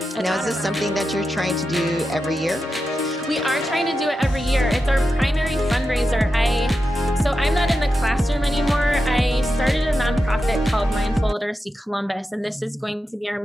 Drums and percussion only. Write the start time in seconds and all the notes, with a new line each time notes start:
0.01 open hi-hat
0.14 closed hi-hat
0.26 closed hi-hat
0.38 closed hi-hat
0.51 open hi-hat
0.63 closed hi-hat
0.75 clap, closed hi-hat
0.88 closed hi-hat
1.00 open hi-hat
1.13 closed hi-hat
1.25 closed hi-hat
1.38 closed hi-hat
1.50 open hi-hat
1.62 closed hi-hat
1.75 clap, closed hi-hat
1.87 closed hi-hat
1.99 open hi-hat
2.12 closed hi-hat
2.24 closed hi-hat
2.37 closed hi-hat
2.49 open hi-hat
2.62 closed hi-hat
2.74 clap, closed hi-hat
2.86 closed hi-hat
2.98 open hi-hat
3.11 closed hi-hat
3.23 closed hi-hat
3.36 closed hi-hat
3.48 open hi-hat
3.61 clap, closed hi-hat
4.22 kick, closed hi-hat, crash
4.35 closed hi-hat
4.47 open hi-hat
4.60 closed hi-hat
4.72 kick, clap, closed hi-hat
4.85 closed hi-hat
4.97 open hi-hat
5.10 closed hi-hat
5.22 kick, closed hi-hat
5.34 closed hi-hat
5.46 open hi-hat
5.59 closed hi-hat
5.71 kick, clap, closed hi-hat
5.84 closed hi-hat
5.96 open hi-hat
6.09 closed hi-hat
6.21 kick, closed hi-hat
6.34 closed hi-hat
6.46 open hi-hat
6.58 closed hi-hat
6.70 kick, clap, closed hi-hat
6.83 closed hi-hat
6.95 open hi-hat
7.08 closed hi-hat
7.20 kick, closed hi-hat
7.33 closed hi-hat
7.45 open hi-hat
7.57 clap, closed hi-hat
7.70 kick, clap, closed hi-hat
7.82 closed hi-hat
7.94 open hi-hat
8.07 closed hi-hat
8.19 kick, closed hi-hat
8.32 closed hi-hat
8.44 open hi-hat
8.57 closed hi-hat
8.69 kick, clap, closed hi-hat
8.81 closed hi-hat
8.94 open hi-hat
9.06 closed hi-hat
9.18 kick, closed hi-hat
9.31 closed hi-hat
9.43 open hi-hat
9.56 closed hi-hat
9.68 kick, clap, closed hi-hat
9.81 closed hi-hat
9.93 open hi-hat
10.05 closed hi-hat
10.18 kick, closed hi-hat
10.30 closed hi-hat
10.42 open hi-hat
10.55 closed hi-hat
10.67 kick, clap, closed hi-hat
10.80 closed hi-hat
10.92 open hi-hat
11.05 closed hi-hat
11.17 kick, closed hi-hat
11.29 closed hi-hat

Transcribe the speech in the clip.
Now, is this something that you're trying to do every year? We are trying to do it every year. It's our primary fundraiser. I so I'm not in the classroom anymore. I started a nonprofit called Mindful Literacy Columbus, and this is going to be our